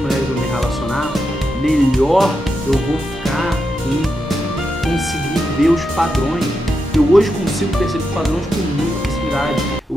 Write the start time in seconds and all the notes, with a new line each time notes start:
Already playing: D3 G3 A#3 D4 F4 A#4
0.09 D2, muted clean electric guitar stroke, snare, closed hi-hat, tambourine
0.23 muted clean electric guitar stroke
0.36 A#1 G3 A#3 D4 F4 A#4 C5, open hi-hat
0.49 muted clean electric guitar stroke
0.62 C2 C3 G3 A#3 C4 D4 D#4 G4 A#4 D5, kick, closed hi-hat
0.69 D#4
0.75 muted clean electric guitar stroke
0.88 muted clean electric guitar stroke, closed hi-hat
1.02 D#4 G4 A#4, closed hi-hat
1.14 C2 C3 G3 C4 C5, muted clean electric guitar stroke, snare, closed hi-hat, tambourine
1.28 D#4 G4 A#4
1.41 C2 D#4 G4 A#4, kick, closed hi-hat
1.54 muted clean electric guitar stroke
1.67 C2 C3 G3 C4, muted clean electric guitar stroke, closed hi-hat
1.80 D#4 G4 A#4, closed hi-hat
1.93 C3 G3 C4, muted clean electric guitar stroke, kick, closed hi-hat
2.06 muted clean electric guitar stroke
2.20 A2 A#4, muted clean electric guitar stroke, snare, closed hi-hat, tambourine
2.33 muted clean electric guitar stroke
2.46 A1 G3 A#3 C4 D#4 G4 A#4, kick, open hi-hat
2.60 muted clean electric guitar stroke
2.72 A#1 A#2 D3 F3 A#3 D4 F4 G4 A#4, kick, closed hi-hat
2.76 A#3
2.86 muted clean electric guitar stroke
2.99 muted clean electric guitar stroke, closed hi-hat
3.11 D4 F4 A#4
3.25 A#1 C5, muted clean electric guitar stroke, snare, closed hi-hat, tambourine
3.38 D4 F4 A#4
3.52 A#1 D4 F4 A#4, kick, closed hi-hat
3.65 muted clean electric guitar stroke
3.78 A#1 A#2 F3 A#3 A#4, muted clean electric guitar stroke, closed hi-hat
3.91 D4 F4 A#4, closed hi-hat
4.03 A#2 F3 A#3 D5, muted clean electric guitar stroke, kick, closed hi-hat
4.18 muted clean electric guitar stroke
4.30 G2, muted clean electric guitar stroke, snare, closed hi-hat, tambourine
4.44 muted clean electric guitar stroke
4.56 D2 D4 F4 A#4 F5, open hi-hat
4.70 muted clean electric guitar stroke
4.83 D#2 D#3 G3 A#3 D#4 G4 A#4 G5, kick, closed hi-hat
4.97 muted clean electric guitar stroke
5.10 muted clean electric guitar stroke, closed hi-hat
5.23 A#3 D#4 G4, closed hi-hat
5.36 D#2 D#3 A#3 D#4 D#5, muted clean electric guitar stroke, snare, closed hi-hat, tambourine
5.49 A#3 D#4 G4
5.62 D#2 A#3 D#4 G4, closed hi-hat
5.76 muted clean electric guitar stroke
5.88 D#2 D#3 A#3 D#4, muted clean electric guitar stroke, closed hi-hat
6.02 A#3 D#4 G4, closed hi-hat
6.14 D#3 A#3 D#4 G4, kick, closed hi-hat
6.28 muted clean electric guitar stroke
6.41 A#2, muted clean electric guitar stroke, snare, closed hi-hat, tambourine
6.55 muted clean electric guitar stroke
6.67 F1 A#3 D#4 G4 A#4, kick, open hi-hat
6.81 muted clean electric guitar stroke
6.94 G1 G2 D3 G3 A#3 D4 F4 G4 A#4, kick, closed hi-hat
7.08 muted clean electric guitar stroke
7.21 muted clean electric guitar stroke, closed hi-hat
7.34 A#3 F4 G4, closed hi-hat
7.46 G1 G2 D3 G3, muted clean electric guitar stroke, snare, closed hi-hat, tambourine
7.60 A#3 F4 G4
7.73 G1 A#3 F4 G4 D5, kick, closed hi-hat
7.87 muted clean electric guitar stroke
7.99 G1 G2 D3 G3 A#4, muted clean electric guitar stroke, closed hi-hat
8.12 A#3 F4 G4
8.25 G2 D3 G3, muted clean electric guitar stroke, kick, closed hi-hat
8.39 muted clean electric guitar stroke
8.52 D2, muted clean electric guitar stroke, snare, closed hi-hat, tambourine
8.65 muted clean electric guitar stroke
8.78 A#1 G3 A#3 D4 F4 G4 A#4 C5, open hi-hat
8.92 muted clean electric guitar stroke
9.04 C2 C3 G3 A#3 C4 D#4 G4 A#4, kick, closed hi-hat
9.18 muted clean electric guitar stroke
9.31 muted clean electric guitar stroke, closed hi-hat
9.44 A#3 D#4 G4
9.56 C2 C3 G3 C4, muted clean electric guitar stroke, snare, closed hi-hat, tambourine
9.71 A#3 D#4 G4